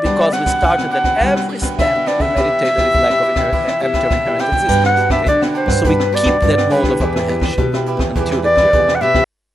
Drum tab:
CC |----------------|----------------|x---------------|----------------|
RD |x-xxx-xxx-xxx-xx|x-xxx-xxx-xxx-xx|----------------|----------------|
HH |----------------|----------------|-xxxxxxxxxx-xxxx|xxxxx-xxx-x-xxx-|
SD |r-rr-r-r-r-rr-r-|r-rr-r-r-r-rr-r-|-r-r-r-r-r-r-r-r|-r-r-r-r-r-r-r-r|
BD |o--oo--oo--oo--o|o--oo--oo--oo--o|o--oo--oo--oo--o|o--oo--oo--oo--o|